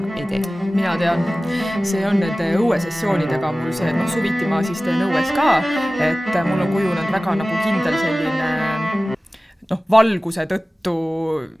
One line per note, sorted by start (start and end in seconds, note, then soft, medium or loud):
0.08 0.25 A3 medium
0.26 0.42 G3 medium
0.42 0.59 F3 medium
0.59 0.66 G3 medium
0.76 0.92 A3 medium
0.93 1.10 F3 medium
1.09 1.26 E2 medium
1.27 1.33 A3 medium
1.43 1.59 B3 medium
1.60 1.77 A3 medium
1.75 1.93 G3 medium
1.94 2.10 F3 medium
2.08 2.25 G3 medium
2.25 2.42 A3 medium
2.40 2.58 G3 medium
2.59 2.76 F3 medium
2.75 3.09 E3 medium
3.09 3.26 D3 medium
3.27 3.44 C3 medium
3.42 3.77 B2 medium
3.78 3.95 E2 medium
3.95 4.12 A3 medium
4.10 4.45 B3 medium
4.45 4.62 G3 medium
4.63 4.79 A3 medium
4.78 5.10 B3 loud
5.12 5.27 C4 medium
5.29 5.44 D4 medium
5.44 5.60 E4 medium
5.60 5.76 D4 medium
5.76 5.92 C4 medium
5.92 6.24 B3 medium
6.26 6.33 A3 medium
6.42 6.59 D2 medium
6.59 6.76 G3 medium
6.75 7.09 A3 medium
7.08 7.25 F3 medium
7.27 7.42 G3 medium
7.42 7.74 A3 medium
7.74 7.91 B3 medium
7.92 8.08 E4 medium
8.07 8.24 D4 medium
8.25 8.42 C4 medium
8.41 8.58 B3 medium
8.58 8.91 A3 medium
8.92 9.09 G3 medium
9.09 9.15 C3 medium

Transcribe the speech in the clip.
ei tee. mina tean, see on nende õuesessioonidega mul see, et noh, suviti ma siis teen õues ka, et mul on kujunenud väga nagu kindel selline noh, valguse tõttu